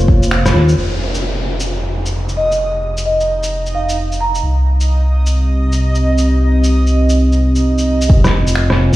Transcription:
0.00 0.45 F1 medium
0.00 1.36 A#3 medium
0.00 5.62 F4 medium
0.00 8.10 C5 medium
0.00 0.77 C#5 medium
0.00 shaker soft
0.08 kick loud
0.23 shaker medium
0.31 finger snap loud
0.45 0.53 F1 loud
0.45 cross-stick medium
0.45 shaker soft
0.54 0.75 D#2 medium
0.54 cross-stick soft
0.68 shaker medium
0.76 4.42 F1 medium
0.76 8.11 D#4 medium
0.76 8.10 D#5 medium
0.76 downlifter medium
1.14 shaker soft
1.37 4.43 G#5 medium
1.60 5.56 G5 medium
1.60 shaker medium
2.06 shaker soft
2.29 shaker soft
2.37 2.61 D#5 medium
2.52 shaker soft
2.97 shaker medium
3.05 3.43 D#5 medium
3.20 shaker soft
3.43 shaker medium
3.66 shaker soft
3.75 3.99 F5 medium
3.89 shaker medium
4.12 shaker soft
4.20 4.49 A#5 medium
4.35 shaker medium
4.43 8.08 C2 medium
4.43 8.95 C4 medium
4.54 8.10 G4 medium
4.80 shaker medium
5.26 shaker medium
5.72 8.95 D#5 medium
5.72 shaker soft
5.95 shaker soft
6.18 shaker medium
6.64 shaker soft
6.87 shaker soft
7.09 shaker medium
7.32 shaker soft
7.55 shaker soft
7.78 shaker soft
8.01 shaker medium
8.10 8.77 F1 medium
8.10 8.95 F4 medium
8.10 kick loud
8.24 cross-stick medium
8.24 shaker soft
8.33 8.95 C5 medium
8.41 8.95 G#5 medium
8.47 shaker medium
8.55 finger snap loud
8.61 8.95 G5 medium
8.70 cross-stick medium
8.78 8.92 F1 medium

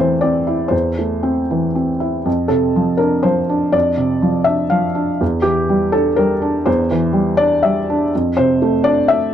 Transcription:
0.00 0.69 E2 soft
0.00 0.38 E3 soft
0.00 0.75 A3 soft
0.00 0.13 C4 soft
0.00 0.74 A4 medium
0.00 0.22 C5 medium
0.21 0.63 C4 soft
0.21 0.72 D5 medium
0.47 0.88 E4 soft
0.68 2.22 E2 soft
0.68 1.74 C5 medium
0.99 1.40 A3 soft
1.23 1.65 C4 soft
1.51 1.91 E3 soft
1.75 2.16 C4 soft
2.00 2.26 E4 soft
2.25 3.70 F2 soft
2.48 2.90 C3 soft
2.48 2.99 A4 medium
2.76 3.15 F3 soft
2.97 3.39 D4 soft
2.97 3.23 A#4 medium
3.23 3.64 F3 soft
3.23 3.73 C5 medium
3.49 3.89 D4 soft
3.72 5.16 F2 soft
3.72 4.46 D5 medium
3.97 4.37 C3 soft
4.22 4.62 F3 soft
4.44 4.86 D4 soft
4.44 4.70 E5 medium
4.70 5.11 F3 soft
4.70 5.20 F5 medium
4.95 5.20 D4 soft
5.21 6.63 E2 soft
5.42 5.83 E3 soft
5.42 5.92 G4 medium
5.69 6.09 G3 soft
5.92 6.33 D4 soft
5.92 6.17 A4 medium
6.16 6.57 G3 soft
6.16 6.66 A#4 medium
6.42 6.81 D4 soft
6.66 8.08 E2 medium
6.66 7.39 C5 medium
6.91 7.30 E3 soft
7.13 7.53 G3 soft
7.37 7.78 D4 soft
7.37 7.63 D5 medium
7.63 8.02 G3 soft
7.63 8.11 E5 medium
7.90 8.13 D4 soft
8.15 9.33 F2 soft
8.37 8.75 C3 soft
8.37 8.84 C5 medium
8.62 8.99 A3 medium
8.84 9.23 D4 soft
8.84 9.08 D5 medium
9.08 9.33 A3 soft
9.08 9.33 E5 medium

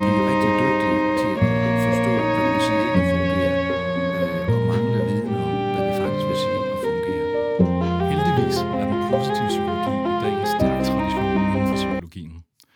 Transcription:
0.00 1.44 C2 medium
0.00 0.33 G2 soft
0.00 0.91 D#4 soft
0.00 1.40 D#4 medium
0.00 0.18 G4 soft
0.00 0.42 G#4 soft
0.00 1.37 C5 medium
0.18 0.57 G4 soft
0.42 0.67 G#4 soft
0.67 1.07 G4 soft
0.91 1.31 D#4 soft
1.17 1.41 C5 soft
1.40 2.90 A#1 soft
1.40 2.20 A#3 medium
1.40 4.50 C#5 soft
1.66 2.08 A#4 soft
1.92 2.18 C5 soft
2.17 2.96 D#4 medium
2.17 2.58 A#4 soft
2.43 2.84 C#4 soft
2.69 3.09 C#5 soft
2.94 3.34 F2 soft
2.94 3.71 C#4 medium
3.20 3.60 A#4 soft
3.45 3.70 C5 soft
3.70 4.49 F3 soft
3.70 4.11 A#4 soft
3.95 4.37 C#4 soft
4.22 4.48 C5 soft
4.47 6.01 A#2 soft
4.47 5.29 G#3 medium
4.47 5.19 A#4 soft
4.74 5.16 A#4 soft
4.99 5.26 C5 soft
5.26 6.83 G3 soft
5.26 6.06 G4 soft
5.26 5.68 A#4 soft
5.53 5.94 D4 soft
5.78 6.20 D5 soft
6.04 6.46 D3 soft
6.04 6.85 C5 medium
6.30 6.72 A#4 soft
6.57 6.82 C5 soft
6.83 7.24 A#4 soft
6.83 7.61 A#4 soft
7.08 7.50 D4 soft
7.34 7.60 D5 soft
7.59 10.56 F2 soft
7.59 10.62 G#3 soft
7.59 7.82 C4 soft
7.59 7.72 F4 soft
7.59 8.32 A#4 medium
7.80 8.01 F4 soft
7.80 7.91 G#4 soft
7.99 8.19 G4 soft
7.99 8.10 F5 soft
8.18 8.38 G#4 soft
8.18 8.29 C5 soft
8.36 10.61 C3 soft
8.36 8.48 F4 medium
8.36 8.57 G4 soft
8.36 9.07 G#4 soft
8.56 8.75 F4 soft
8.56 8.67 C5 soft
8.73 8.93 C4 soft
8.73 8.86 F5 soft
8.92 9.10 F4 soft
8.92 9.04 F4 medium
9.10 9.31 G4 medium
9.10 10.58 C5 medium
9.10 9.23 F5 soft
9.29 9.50 G#4 soft
9.29 9.42 G#4 soft
9.49 9.60 F4 medium
9.49 9.69 G4 soft
9.67 9.88 F4 soft
9.67 9.79 G#4 soft
9.86 10.06 C4 soft
10.05 10.25 F4 soft
10.05 10.17 F4 medium
10.24 10.45 G4 soft
10.24 10.35 G#4 soft
10.42 10.61 G#4 soft
10.42 10.54 C5 soft
10.59 11.99 C2 medium
10.59 10.81 G3 medium
10.59 10.72 C4 medium
10.59 11.99 C4 medium
10.59 11.99 D#5 medium
10.79 11.00 C4 soft
10.79 10.91 D#4 soft
10.98 11.18 D#4 soft
10.98 11.09 C5 soft
11.16 11.27 G4 soft
11.16 11.38 G4 medium
11.34 11.99 G2 soft
11.34 11.46 C4 medium
11.34 11.56 D#4 soft
11.53 11.73 C4 soft
11.53 11.64 G4 soft
11.72 11.92 G3 soft
11.72 11.83 C5 soft
11.90 11.99 C4 medium
11.90 11.99 C4 soft

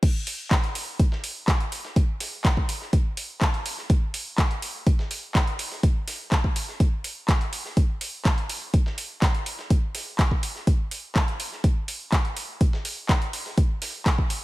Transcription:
0.03 kick loud
0.03 closed hi-hat medium
0.03 crash loud
0.27 closed hi-hat medium
0.27 open hi-hat loud
0.51 kick loud
0.51 snare loud
0.51 clap loud
0.51 closed hi-hat medium
0.64 closed hi-hat soft
0.75 closed hi-hat medium
0.75 open hi-hat loud
0.99 kick loud
0.99 closed hi-hat medium
1.12 snare medium
1.24 closed hi-hat medium
1.24 open hi-hat loud
1.48 kick loud
1.48 snare loud
1.48 clap loud
1.48 closed hi-hat medium
1.60 closed hi-hat soft
1.72 closed hi-hat medium
1.72 open hi-hat loud
1.85 snare soft
1.96 kick loud
1.96 closed hi-hat medium
2.20 snare soft
2.20 closed hi-hat medium
2.20 open hi-hat loud
2.45 kick loud
2.45 snare loud
2.45 clap loud
2.45 closed hi-hat medium
2.57 kick medium
2.69 closed hi-hat medium
2.69 open hi-hat loud
2.81 snare soft
2.93 kick loud
2.93 closed hi-hat medium
3.17 closed hi-hat medium
3.17 open hi-hat loud
3.41 kick loud
3.41 snare loud
3.41 clap loud
3.41 closed hi-hat medium
3.54 closed hi-hat soft
3.66 closed hi-hat medium
3.66 open hi-hat loud
3.78 snare soft
3.90 kick loud
3.90 closed hi-hat medium
4.14 closed hi-hat medium
4.14 open hi-hat loud
4.38 kick loud
4.38 snare loud
4.38 clap loud
4.38 closed hi-hat medium
4.51 closed hi-hat soft
4.62 closed hi-hat medium
4.62 open hi-hat loud
4.87 kick loud
4.87 closed hi-hat medium
4.99 snare medium
5.11 closed hi-hat medium
5.11 open hi-hat loud
5.35 kick loud
5.35 snare loud
5.35 clap loud
5.35 closed hi-hat medium
5.47 closed hi-hat soft
5.59 closed hi-hat medium
5.59 open hi-hat loud
5.72 snare soft
5.83 kick loud
5.83 closed hi-hat medium
6.08 snare soft
6.08 closed hi-hat medium
6.08 open hi-hat loud
6.32 kick loud
6.32 snare loud
6.32 clap loud
6.32 closed hi-hat medium
6.44 kick medium
6.56 closed hi-hat medium
6.56 open hi-hat loud
6.68 snare soft
6.80 kick loud
6.80 closed hi-hat medium
7.04 closed hi-hat medium
7.04 open hi-hat loud
7.28 kick loud
7.28 snare loud
7.28 clap loud
7.28 closed hi-hat medium
7.41 closed hi-hat soft
7.53 closed hi-hat medium
7.53 open hi-hat loud
7.65 snare soft
7.77 kick loud
7.77 closed hi-hat medium
8.01 closed hi-hat medium
8.01 open hi-hat loud
8.25 kick loud
8.25 snare loud
8.25 clap loud
8.25 closed hi-hat medium
8.38 closed hi-hat soft
8.49 closed hi-hat medium
8.49 open hi-hat loud
8.74 kick loud
8.74 closed hi-hat medium
8.86 snare medium
8.98 closed hi-hat medium
8.98 open hi-hat loud
9.22 kick loud
9.22 snare loud
9.22 clap loud
9.22 closed hi-hat medium
9.35 closed hi-hat soft
9.46 closed hi-hat medium
9.46 open hi-hat loud
9.59 snare medium
9.70 kick loud
9.70 closed hi-hat loud
9.95 snare soft
9.95 closed hi-hat medium
9.95 open hi-hat loud
10.19 kick loud
10.19 snare loud
10.19 clap loud
10.19 closed hi-hat medium
10.31 kick medium
10.43 closed hi-hat medium
10.43 open hi-hat loud
10.56 snare soft
10.67 kick loud
10.67 closed hi-hat medium
10.91 closed hi-hat medium
10.91 open hi-hat loud
11.16 kick loud
11.16 snare loud
11.16 clap loud
11.16 closed hi-hat medium
11.28 closed hi-hat soft
11.40 closed hi-hat medium
11.40 open hi-hat loud
11.52 snare soft
11.64 kick loud
11.64 closed hi-hat medium
11.88 closed hi-hat medium
11.88 open hi-hat loud
12.12 kick loud
12.12 snare loud
12.12 clap loud
12.12 closed hi-hat medium
12.25 closed hi-hat soft
12.37 closed hi-hat medium
12.37 open hi-hat loud
12.61 kick loud
12.61 closed hi-hat medium
12.73 snare medium
12.85 closed hi-hat medium
12.85 open hi-hat loud
13.09 kick loud
13.09 snare loud
13.09 clap loud
13.09 closed hi-hat medium
13.22 closed hi-hat soft
13.33 closed hi-hat medium
13.33 open hi-hat loud
13.46 snare medium
13.58 kick loud
13.58 closed hi-hat medium
13.82 snare soft
13.82 closed hi-hat medium
13.82 open hi-hat loud
14.06 kick loud
14.06 snare loud
14.06 clap loud
14.06 closed hi-hat medium
14.18 kick medium
14.30 closed hi-hat medium
14.30 open hi-hat loud

